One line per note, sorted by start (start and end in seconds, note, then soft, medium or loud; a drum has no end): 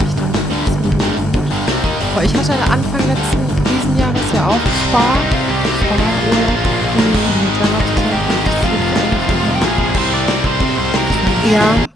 0.00 0.12 G1 medium
0.00 0.15 G2 medium
0.00 0.16 D3 medium
0.00 kick loud
0.00 open hi-hat medium
0.16 0.28 G1 medium
0.16 0.32 G2 medium
0.16 0.33 D3 medium
0.16 open hi-hat soft
0.34 0.45 G1 medium
0.34 0.49 G2 medium
0.34 0.49 D3 medium
0.34 snare loud
0.34 open hi-hat medium
0.50 0.61 D2 medium
0.50 0.66 G2 medium
0.50 0.66 D3 medium
0.50 0.67 G3 medium
0.50 open hi-hat medium
0.67 0.78 G1 medium
0.67 0.82 G2 medium
0.67 0.82 D3 medium
0.67 kick loud
0.67 open hi-hat medium
0.83 0.95 G1 medium
0.83 0.99 G2 medium
0.83 0.99 D3 medium
0.83 open hi-hat medium
0.92 kick medium
0.99 1.11 G1 medium
0.99 1.17 G2 loud
0.99 1.17 D3 medium
0.99 1.17 G3 medium
0.99 snare loud
0.99 open hi-hat medium
1.17 1.28 G1 medium
1.17 1.32 G2 medium
1.17 1.33 D3 medium
1.17 open hi-hat soft
1.33 1.45 G1 loud
1.33 1.49 G2 medium
1.33 1.49 D3 medium
1.33 kick loud
1.33 open hi-hat medium
1.50 1.61 G1 medium
1.50 1.66 G2 medium
1.50 1.66 D3 loud
1.50 1.66 G3 loud
1.50 open hi-hat medium
1.67 1.78 C2 medium
1.67 1.82 C3 loud
1.67 1.83 G3 loud
1.67 1.83 C4 loud
1.67 snare loud
1.67 open hi-hat medium
1.83 1.95 D#2 medium
1.83 1.99 D#3 medium
1.83 1.99 A#3 medium
1.83 1.99 D#4 medium
1.83 kick loud
1.83 open hi-hat medium
2.00 2.12 G1 medium
2.00 2.16 G2 medium
2.00 2.16 D3 medium
2.00 2.16 G3 loud
2.00 open hi-hat medium
2.17 2.29 G1 medium
2.17 2.32 G2 medium
2.17 2.32 D3 medium
2.17 open hi-hat medium
2.26 kick medium
2.34 2.45 G1 medium
2.34 2.49 G2 medium
2.34 2.49 D3 medium
2.34 snare loud
2.34 open hi-hat medium
2.50 2.61 G1 medium
2.50 2.65 G2 medium
2.50 2.66 D3 loud
2.50 2.66 G3 loud
2.50 open hi-hat medium
2.66 2.78 G1 medium
2.66 2.81 G2 medium
2.66 2.82 D3 medium
2.66 kick loud
2.66 open hi-hat medium
2.82 2.94 G1 medium
2.82 2.98 G2 medium
2.82 2.98 D3 medium
2.82 open hi-hat medium
2.99 3.12 G1 medium
2.99 3.14 G2 medium
2.99 3.14 D3 medium
2.99 snare loud
2.99 open hi-hat medium
3.15 3.28 D2 medium
3.15 3.31 G2 medium
3.15 3.31 D3 medium
3.15 3.31 G3 loud
3.15 open hi-hat medium
3.32 3.44 G1 medium
3.32 3.47 G2 medium
3.32 3.47 D3 medium
3.32 kick loud
3.32 open hi-hat medium
3.48 3.61 G1 medium
3.48 3.64 G2 medium
3.48 3.64 D3 medium
3.48 open hi-hat medium
3.58 kick medium
3.65 3.77 G1 medium
3.65 3.81 G2 medium
3.65 3.81 D3 medium
3.65 3.81 G3 loud
3.65 snare loud
3.65 open hi-hat medium
3.82 3.94 G1 medium
3.82 3.97 G2 medium
3.82 3.97 D3 medium
3.82 open hi-hat medium
3.99 4.10 G1 medium
3.99 4.14 G2 medium
3.99 4.14 D3 medium
3.99 kick loud
3.99 snare medium
4.15 4.27 G1 medium
4.15 4.31 G2 medium
4.15 4.31 D3 loud
4.15 4.31 G3 medium
4.15 snare medium
4.32 4.43 F1 medium
4.32 4.47 G2 medium
4.32 4.47 D3 medium
4.32 snare medium
4.47 4.59 D#2 medium
4.47 4.65 D#3 medium
4.47 4.65 A#3 medium
4.47 4.65 D#4 loud
4.47 snare medium
4.66 4.97 C2 medium
4.66 4.98 C3 loud
4.66 4.98 G3 loud
4.66 4.98 C4 loud
4.66 4.97 D#4 medium
4.66 4.98 G4 loud
4.66 kick loud
4.66 crash loud
4.98 5.30 C2 loud
4.98 5.15 C3 medium
4.98 5.15 G3 medium
4.98 5.15 C4 medium
4.98 5.14 D#4 medium
4.98 5.13 G4 loud
4.98 snare loud
4.98 open hi-hat medium
5.14 5.31 C3 medium
5.14 5.32 G3 medium
5.14 5.32 C4 medium
5.14 5.31 D#4 loud
5.14 5.31 D#4 medium
5.14 5.31 G4 loud
5.14 5.33 D#5 medium
5.14 kick medium
5.31 5.48 C3 medium
5.31 5.64 C3 medium
5.31 5.64 G3 loud
5.31 5.65 C4 medium
5.31 5.64 D#4 loud
5.31 5.38 F4 medium
5.31 5.65 G4 loud
5.31 5.39 F5 medium
5.31 kick loud
5.31 open hi-hat medium
5.49 5.65 C2 medium
5.49 5.79 G4 medium
5.49 5.82 G5 loud
5.64 5.81 C2 loud
5.64 5.82 C3 medium
5.64 5.81 G3 medium
5.64 5.81 C4 loud
5.64 5.81 D#4 medium
5.64 5.80 G4 medium
5.64 snare loud
5.64 open hi-hat medium
5.81 5.98 C2 medium
5.81 5.98 C3 medium
5.81 5.98 G3 medium
5.81 5.98 C4 loud
5.81 5.86 D#4 medium
5.81 5.97 D#4 medium
5.81 5.97 G4 medium
5.81 5.89 D#5 medium
5.81 kick medium
5.98 6.14 A#1 loud
5.98 6.30 A#2 medium
5.98 6.31 D3 loud
5.98 6.31 F3 loud
5.98 6.32 A#3 loud
5.98 6.32 D4 loud
5.98 6.94 F4 medium
5.98 6.95 F5 medium
5.98 kick loud
5.98 open hi-hat medium
6.16 6.31 A#1 loud
6.31 6.48 A#1 loud
6.31 6.48 A#2 medium
6.31 6.49 D3 medium
6.31 6.48 F3 medium
6.31 6.47 A#3 loud
6.31 6.48 D4 medium
6.31 snare loud
6.31 open hi-hat medium
6.48 6.64 A#1 medium
6.48 6.64 A#2 medium
6.48 6.65 D3 medium
6.48 6.64 F3 medium
6.48 6.64 A#3 loud
6.48 6.66 D4 loud
6.48 kick medium
6.65 6.81 A#1 loud
6.65 6.97 A#2 loud
6.65 6.97 D3 loud
6.65 6.97 F3 loud
6.65 6.97 A#3 loud
6.65 6.98 D4 loud
6.65 kick loud
6.65 open hi-hat medium
6.82 6.97 A#1 medium
6.98 7.14 A#1 loud
6.98 7.13 A#2 loud
6.98 7.14 D3 medium
6.98 7.14 F3 loud
6.98 7.14 A#3 loud
6.98 7.14 D4 medium
6.98 snare loud
6.98 open hi-hat medium
7.14 7.30 G#1 loud
7.14 7.31 G#2 loud
7.14 7.31 D#3 loud
7.14 7.31 G#3 loud
7.14 7.31 C4 loud
7.14 7.30 D#4 loud
7.14 kick loud
7.14 crash loud
7.31 7.63 G#1 loud
7.31 7.64 G#2 medium
7.31 7.64 D#3 loud
7.31 7.64 G#3 loud
7.31 7.64 C4 medium
7.31 7.63 D#4 loud
7.63 7.96 G#1 loud
7.63 7.79 G#2 medium
7.63 7.80 D#3 medium
7.63 7.81 G#3 loud
7.63 7.81 C4 medium
7.63 7.81 D#4 medium
7.63 snare loud
7.63 open hi-hat medium
7.80 7.97 G#2 medium
7.80 7.96 D#3 loud
7.80 7.95 G#3 medium
7.80 7.97 C4 loud
7.80 7.96 D#4 medium
7.80 7.96 D#4 loud
7.80 7.96 D#5 medium
7.80 kick medium
7.96 8.13 G#2 loud
7.96 8.30 G#2 medium
7.96 8.29 D#3 medium
7.96 8.28 G#3 loud
7.96 8.30 C4 loud
7.96 8.28 D#4 loud
7.96 8.12 F4 medium
7.96 8.13 F5 medium
7.96 kick loud
7.96 open hi-hat medium
8.12 8.28 G#1 medium
8.12 8.44 G4 medium
8.12 8.47 G5 medium
8.29 8.45 G#1 loud
8.29 8.46 G#2 medium
8.29 8.46 D#3 loud
8.29 8.46 G#3 loud
8.29 8.46 C4 loud
8.29 8.46 D#4 loud
8.29 snare loud
8.29 open hi-hat medium
8.46 8.62 G#1 medium
8.46 8.62 G#2 medium
8.46 8.62 D#3 medium
8.46 8.63 G#3 loud
8.46 8.62 C4 loud
8.46 8.61 D#4 medium
8.46 8.62 D#4 loud
8.46 8.64 D#5 medium
8.46 kick medium
8.62 8.78 F1 loud
8.62 8.95 F2 medium
8.62 8.95 C3 loud
8.62 8.96 F3 loud
8.62 8.95 G#3 loud
8.62 8.96 C4 loud
8.62 9.51 F4 medium
8.62 8.96 F4 medium
8.62 9.55 F5 medium
8.62 kick loud
8.62 open hi-hat medium
8.78 8.95 F1 medium
8.95 9.12 F1 medium
8.95 9.13 F2 medium
8.95 9.12 C3 medium
8.95 9.12 F3 loud
8.95 9.11 G#3 medium
8.95 9.12 C4 medium
8.95 9.10 F4 loud
8.95 snare loud
8.95 open hi-hat medium
9.12 9.28 F1 loud
9.12 9.29 F2 medium
9.12 9.30 C3 medium
9.12 9.30 F3 loud
9.12 9.27 G#3 medium
9.12 9.28 C4 loud
9.12 9.29 F4 loud
9.12 kick medium
9.29 9.45 F1 medium
9.29 9.60 F2 medium
9.29 9.61 C3 medium
9.29 9.61 F3 loud
9.29 9.61 G#3 loud
9.29 9.61 C4 loud
9.29 9.62 F4 loud
9.29 kick loud
9.29 open hi-hat medium
9.47 9.62 F1 medium
9.55 9.62 G5 medium
9.61 9.94 A#1 medium
9.61 9.78 F2 medium
9.61 9.78 C3 medium
9.61 9.78 F3 loud
9.61 9.78 G#3 medium
9.61 9.77 C4 medium
9.61 9.77 F4 medium
9.61 9.94 G#4 medium
9.61 snare loud
9.61 open hi-hat medium
9.65 9.98 G#5 medium
9.78 9.95 F2 medium
9.78 9.93 C3 medium
9.78 9.94 F3 medium
9.78 9.94 G#3 medium
9.78 9.94 C4 medium
9.78 9.94 F4 loud
9.78 kick medium
9.94 10.27 C2 loud
9.94 10.27 C3 loud
9.94 10.27 G3 loud
9.94 10.27 C4 loud
9.94 10.27 D#4 loud
9.94 10.12 C5 medium
9.94 10.14 C6 medium
9.94 kick loud
9.94 crash loud
10.13 10.43 D5 medium
10.13 10.46 D6 loud
10.28 10.60 C2 medium
10.28 10.44 C3 medium
10.28 10.44 G3 medium
10.28 10.43 C4 loud
10.28 10.42 D#4 loud
10.28 snare loud
10.28 open hi-hat medium
10.44 10.59 C3 medium
10.44 10.60 G3 medium
10.44 10.60 C4 loud
10.44 10.60 D#4 loud
10.44 10.76 C5 medium
10.44 10.77 C6 loud
10.44 kick medium
10.60 10.92 C3 medium
10.60 10.77 C3 loud
10.60 10.92 G3 medium
10.60 10.93 C4 loud
10.60 10.93 D#4 loud
10.60 kick loud
10.60 open hi-hat medium
10.77 10.93 C2 medium
10.77 10.93 C5 medium
10.77 10.93 C6 loud
10.93 11.10 C2 loud
10.93 11.10 C3 medium
10.93 11.10 G3 medium
10.93 11.09 C4 loud
10.93 11.09 D#4 loud
10.93 11.26 A#4 medium
10.93 11.27 A#5 medium
10.93 snare loud
10.93 open hi-hat medium
11.10 11.27 G#1 loud
11.10 11.26 C3 medium
11.10 11.26 G3 medium
11.10 11.26 C4 loud
11.10 11.26 D#4 medium
11.10 kick medium
11.27 11.43 A#1 medium
11.27 11.58 A#2 loud
11.27 11.58 D3 medium
11.27 11.58 F3 loud
11.27 11.58 A#3 loud
11.27 11.59 D4 medium
11.27 11.43 A#4 medium
11.27 11.45 A#5 loud
11.27 kick loud
11.27 open hi-hat medium
11.43 11.59 A#1 medium
11.43 11.86 G#4 medium
11.43 11.86 G#5 medium
11.59 11.76 A#1 medium
11.59 11.76 A#2 medium
11.59 11.75 D3 medium
11.59 11.76 F3 medium
11.59 11.75 A#3 medium
11.59 11.74 D4 medium
11.59 snare loud
11.59 open hi-hat medium
11.76 11.86 A#1 medium
11.76 11.86 A#2 medium
11.76 11.86 D3 medium
11.76 11.86 F3 medium
11.76 11.86 A#3 loud
11.76 11.86 D4 loud
11.76 kick medium